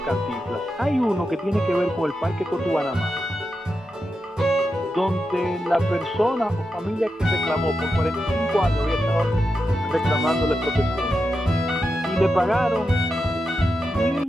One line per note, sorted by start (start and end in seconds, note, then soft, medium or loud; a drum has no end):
0.00 0.10 B3 medium
0.00 0.10 A4 medium
0.04 0.11 C#6 medium
0.09 0.31 B2 medium
0.09 0.32 F#3 medium
0.09 0.32 D4 medium
0.09 0.33 G#4 medium
0.09 0.30 B4 loud
0.09 0.45 B5 medium
0.09 bodhran medium
0.31 0.57 B2 medium
0.31 0.57 F#3 medium
0.31 0.56 D4 medium
0.31 0.55 G#4 medium
0.31 0.37 A4 medium
0.31 bodhran medium
0.45 0.70 B4 medium
0.45 0.70 B5 medium
0.45 bodhran medium
0.56 0.80 F#3 soft
0.56 0.81 D4 soft
0.56 0.81 G#4 soft
0.68 1.04 G#4 medium
0.68 1.04 G#5 medium
0.68 bodhran medium
0.80 1.10 B2 medium
0.80 1.10 F#3 medium
0.80 1.09 D4 medium
0.80 1.08 G#4 medium
0.80 bodhran medium
1.03 bodhran medium
1.09 1.29 B2 medium
1.09 1.28 F#3 medium
1.09 1.28 D4 medium
1.09 1.26 G#4 medium
1.17 bodhran medium
1.27 1.52 F#3 soft
1.27 1.53 D4 medium
1.27 1.52 G#4 medium
1.39 bodhran medium
1.51 1.72 C#3 medium
1.51 1.73 B3 medium
1.51 1.74 E4 medium
1.51 1.74 G#4 medium
1.51 1.90 C#5 medium
1.51 1.90 C#6 medium
1.51 bodhran medium
1.73 1.99 C#3 medium
1.73 1.99 B3 medium
1.73 1.98 E4 medium
1.73 1.97 G#4 medium
1.73 bodhran medium
1.88 2.11 B4 medium
1.88 2.25 B5 medium
1.88 bodhran medium
1.98 2.23 B3 soft
1.98 2.24 E4 soft
1.98 2.23 G#4 soft
2.10 2.26 A4 medium
2.10 bodhran medium
2.23 2.53 C#3 medium
2.23 2.52 B3 medium
2.23 2.52 E4 medium
2.23 2.48 G#4 medium
2.23 2.51 G#4 medium
2.23 2.48 G#5 medium
2.23 bodhran medium
2.46 2.60 B4 medium
2.46 2.57 B5 medium
2.46 bodhran medium
2.52 2.71 C#3 medium
2.52 2.70 B3 medium
2.52 2.70 E4 medium
2.52 2.68 G#4 medium
2.58 2.81 C#5 loud
2.58 2.82 C#6 medium
2.58 bodhran medium
2.69 2.94 B3 soft
2.69 2.95 E4 soft
2.69 2.94 G#4 medium
2.80 2.93 E5 loud
2.80 2.97 E6 medium
2.80 bodhran medium
2.94 3.15 D3 medium
2.94 3.16 F#3 medium
2.94 3.17 A3 medium
2.94 3.17 A4 medium
2.94 3.62 F#5 loud
2.94 3.66 F#6 medium
2.94 bodhran medium
3.16 3.41 D3 medium
3.16 3.41 F#3 medium
3.16 3.40 A3 medium
3.16 3.39 A4 medium
3.16 bodhran medium
3.30 bodhran medium
3.40 3.65 F#3 soft
3.40 3.66 A3 medium
3.40 3.65 A4 medium
3.53 bodhran medium
3.65 3.94 D3 medium
3.65 3.94 F#3 medium
3.65 3.93 A3 medium
3.65 3.92 A4 medium
3.65 bodhran medium
3.89 bodhran medium
3.93 4.13 D3 medium
3.93 4.13 F#3 medium
3.93 4.13 A3 medium
3.93 4.11 A4 medium
4.02 bodhran medium
4.12 4.37 F#3 soft
4.12 4.37 A3 medium
4.12 4.37 A4 medium
4.24 bodhran medium
4.37 4.57 B2 medium
4.37 4.59 G#3 medium
4.37 4.59 E4 medium
4.37 4.60 G#4 medium
4.37 4.71 C#5 loud
4.37 4.58 C#6 medium
4.37 bodhran medium
4.59 4.84 B2 medium
4.59 4.84 G#3 medium
4.59 4.84 E4 medium
4.59 4.82 G#4 medium
4.59 4.71 C#6 medium
4.59 bodhran medium
4.72 4.88 B4 medium
4.72 4.97 B5 medium
4.72 bodhran medium
4.83 5.07 G#3 soft
4.83 5.09 E4 soft
4.83 5.08 G#4 soft
4.88 4.97 B4 medium
4.95 5.10 A4 medium
4.95 5.08 A5 medium
4.95 bodhran medium
5.07 5.37 B2 medium
5.07 5.37 G#3 medium
5.07 5.36 E4 medium
5.07 5.35 G#4 medium
5.07 5.30 C#5 medium
5.07 5.29 C#6 medium
5.07 bodhran medium
5.30 5.47 B4 medium
5.30 5.44 B5 medium
5.30 bodhran medium
5.36 5.56 B2 medium
5.36 5.56 G#3 medium
5.36 5.55 E4 medium
5.36 5.53 G#4 medium
5.43 5.67 A4 medium
5.43 5.80 A5 medium
5.43 bodhran medium
5.54 5.79 G#3 soft
5.54 5.79 E4 medium
5.54 5.79 G#4 medium
5.66 5.82 B4 medium
5.66 bodhran medium
5.79 5.99 C#3 medium
5.79 6.00 A3 medium
5.79 6.01 E4 medium
5.79 6.02 A4 medium
5.79 6.02 C#5 loud
5.79 6.04 C#6 medium
5.79 bodhran loud
6.01 6.26 C#3 medium
6.01 6.26 A3 medium
6.01 6.26 E4 medium
6.01 6.19 A4 medium
6.01 6.24 A4 medium
6.01 6.18 A5 medium
6.01 bodhran medium
6.14 6.40 B4 medium
6.14 6.40 B5 medium
6.14 bodhran medium
6.25 6.49 A3 soft
6.25 6.50 E4 soft
6.25 6.50 A4 soft
6.37 6.50 A4 medium
6.37 6.47 A5 medium
6.37 bodhran medium
6.49 6.79 C#3 medium
6.49 6.78 A3 medium
6.49 6.78 E4 medium
6.49 6.77 A4 medium
6.49 6.62 B4 medium
6.49 bodhran medium
6.60 6.74 A4 medium
6.60 6.73 A5 medium
6.72 bodhran medium
6.78 6.98 C#3 medium
6.78 6.97 A3 medium
6.78 6.96 E4 medium
6.78 6.95 A4 medium
6.85 bodhran medium
6.96 7.20 A3 soft
6.96 7.20 E4 medium
6.96 7.21 A4 medium
7.07 bodhran medium
7.20 7.55 E2 loud
7.20 7.67 B2 medium
7.20 7.68 G#3 medium
7.20 7.69 E4 medium
7.20 7.66 G#4 medium
7.20 7.46 F#6 medium
7.20 bodhran medium
7.25 7.49 F#5 loud
7.43 7.81 E6 medium
7.43 bodhran medium
7.47 7.83 E5 loud
7.47 bodhran medium
7.56 7.90 E2 medium
7.56 bodhran medium
7.67 7.78 G#3 soft
7.67 7.79 E4 soft
7.67 7.79 G#4 medium
7.78 8.13 B2 medium
7.78 8.14 G#3 medium
7.78 8.15 E4 medium
7.78 8.16 G#4 medium
7.78 7.97 F#5 loud
7.78 7.92 F#6 medium
7.78 bodhran medium
7.91 8.26 E2 loud
7.91 8.16 E5 medium
7.91 8.29 E6 medium
7.91 bodhran medium
8.14 8.26 B2 medium
8.14 8.27 G#3 medium
8.14 8.28 E4 medium
8.14 8.28 G#4 medium
8.14 8.32 D5 loud
8.14 bodhran medium
8.27 8.61 E2 medium
8.27 8.49 B2 medium
8.27 8.50 G#3 medium
8.27 8.50 E4 medium
8.27 8.51 G#4 medium
8.27 8.54 C#5 loud
8.27 8.50 C#6 medium
8.27 bodhran medium
8.49 8.62 B2 medium
8.49 8.64 G#3 medium
8.49 8.63 E4 medium
8.49 8.65 G#4 medium
8.49 8.67 D5 loud
8.49 8.64 D6 medium
8.49 bodhran medium
8.62 8.96 A1 loud
8.62 9.10 B2 medium
8.62 9.10 A3 medium
8.62 9.09 E4 medium
8.62 9.08 A4 medium
8.62 8.87 E5 loud
8.62 8.87 E6 medium
8.62 bodhran medium
8.84 9.03 D5 medium
8.84 8.98 D6 medium
8.84 bodhran medium
8.92 bodhran medium
8.98 9.32 A1 medium
8.98 9.24 C#5 medium
8.98 9.21 C#6 medium
8.98 bodhran medium
9.09 9.19 A3 soft
9.09 9.20 E4 medium
9.09 9.21 A4 medium
9.19 9.53 B2 medium
9.19 9.54 A3 medium
9.19 9.55 E4 medium
9.19 9.56 A4 medium
9.19 9.40 B4 loud
9.19 9.33 B5 medium
9.19 bodhran medium
9.32 9.67 A1 loud
9.32 9.58 A5 medium
9.32 bodhran medium
9.38 9.60 A4 medium
9.54 9.66 B2 medium
9.54 9.67 A3 medium
9.54 9.68 E4 medium
9.54 9.69 A4 medium
9.54 9.70 B5 medium
9.54 bodhran medium
9.59 9.75 B4 loud
9.67 10.02 F#2 loud
9.67 9.88 B2 medium
9.67 9.89 A3 medium
9.67 9.90 E4 medium
9.67 9.91 A4 medium
9.67 9.85 A5 medium
9.67 bodhran medium
9.73 9.92 A4 loud
9.86 10.02 B2 medium
9.86 9.94 B5 medium
9.90 10.03 A3 medium
9.90 10.04 E4 medium
9.90 10.05 A4 medium
9.90 10.08 A4 loud
9.90 10.06 A5 medium
9.90 bodhran medium
10.03 10.38 B1 loud
10.03 10.51 B2 medium
10.03 10.51 D3 medium
10.03 10.51 B3 medium
10.03 10.48 F#4 loud
10.03 10.27 F#5 loud
10.03 10.19 F#6 medium
10.03 bodhran medium
10.19 10.29 F#6 medium
10.27 10.64 E5 loud
10.27 10.64 E6 loud
10.27 bodhran medium
10.33 bodhran medium
10.40 10.73 B1 medium
10.40 bodhran medium
10.50 10.61 D3 soft
10.50 10.62 B3 soft
10.50 10.62 F#4 medium
10.61 10.96 B2 medium
10.61 10.97 D3 medium
10.61 10.99 B3 medium
10.61 10.99 F#4 medium
10.61 10.77 F#5 loud
10.61 10.77 F#6 medium
10.61 bodhran medium
10.75 11.09 B1 loud
10.75 10.99 E5 loud
10.75 10.97 E6 loud
10.75 bodhran medium
10.97 11.09 B2 medium
10.97 11.11 D3 medium
10.97 11.12 B3 medium
10.97 11.12 F#4 medium
10.97 11.13 D5 loud
10.97 11.12 D6 medium
10.97 bodhran medium
11.10 11.44 B1 medium
11.10 11.31 B2 medium
11.10 11.32 D3 medium
11.10 11.33 B3 medium
11.10 11.33 F#4 medium
11.10 11.35 C#5 loud
11.10 11.48 C#6 medium
11.10 bodhran medium
11.32 11.46 B2 medium
11.32 11.46 D3 medium
11.32 11.46 B3 medium
11.32 11.47 F#4 medium
11.32 11.46 D5 loud
11.32 bodhran medium
11.46 11.79 E2 loud
11.46 11.93 G#2 medium
11.46 11.93 E3 medium
11.46 11.94 B3 medium
11.46 11.92 E4 medium
11.46 11.70 E5 loud
11.46 11.71 E6 medium
11.46 bodhran medium
11.69 11.84 F#5 loud
11.69 11.84 F#6 medium
11.69 bodhran medium
11.76 bodhran medium
11.82 12.15 E2 loud
11.82 12.06 G#5 loud
11.82 12.04 G#6 medium
11.82 bodhran medium
11.93 12.04 E3 soft
11.93 12.05 B3 medium
11.93 12.04 E4 medium
12.04 12.38 G#2 medium
12.04 12.40 E3 medium
12.04 12.41 B3 medium
12.04 12.41 E4 medium
12.04 12.18 E5 loud
12.04 12.19 E6 medium
12.04 bodhran medium
12.17 12.50 E2 loud
12.17 12.41 C#5 loud
12.17 12.42 C#6 medium
12.17 bodhran medium
12.40 12.50 G#2 medium
12.40 12.52 E3 medium
12.40 12.53 B3 medium
12.40 12.53 E4 medium
12.40 12.55 B4 medium
12.40 12.54 B5 medium
12.40 bodhran medium
12.52 12.87 E2 medium
12.52 12.73 G#2 medium
12.52 12.74 E3 medium
12.52 12.75 B3 medium
12.52 12.76 E4 medium
12.52 12.78 C#5 loud
12.52 12.77 C#6 medium
12.52 bodhran medium
12.74 12.87 G#2 medium
12.74 12.87 E3 medium
12.74 12.88 B3 medium
12.74 12.88 E4 medium
12.74 12.91 B4 loud
12.74 12.88 B5 medium
12.74 bodhran medium
12.88 13.22 E2 medium
12.88 13.35 G#2 medium
12.88 13.35 E3 medium
12.88 13.35 B3 medium
12.88 13.33 E4 medium
12.88 13.10 F#5 loud
12.88 13.13 F#6 medium
12.88 bodhran medium
13.11 13.50 E5 loud
13.11 13.46 E6 loud
13.11 bodhran medium
13.18 bodhran medium
13.24 13.57 E2 medium
13.24 bodhran medium
13.34 13.45 E3 soft
13.34 13.46 B3 medium
13.34 13.46 E4 medium
13.45 13.79 G#2 medium
13.45 13.81 E3 medium
13.45 13.82 B3 medium
13.45 13.82 E4 medium
13.45 13.63 F#5 loud
13.45 13.55 F#6 medium
13.45 bodhran medium
13.55 13.92 E2 loud
13.55 13.81 E6 medium
13.55 13.60 F#6 medium
13.60 13.84 E5 loud
13.60 bodhran medium
13.81 13.93 G#2 medium
13.81 13.94 E3 medium
13.81 13.95 B3 medium
13.81 13.96 E4 medium
13.81 13.95 D5 loud
13.81 bodhran medium
13.93 14.24 E2 loud
13.93 14.16 G#2 medium
13.93 14.17 E3 medium
13.93 14.18 B3 medium
13.93 14.18 E4 medium
13.93 14.11 C#5 loud
13.93 14.17 C#6 medium
13.93 bodhran medium
14.13 14.19 E5 medium
14.13 14.24 D6 medium
14.17 14.24 G#2 medium
14.17 14.24 E3 medium
14.17 14.24 B3 medium
14.17 14.24 E4 medium
14.17 14.24 D5 medium
14.17 bodhran medium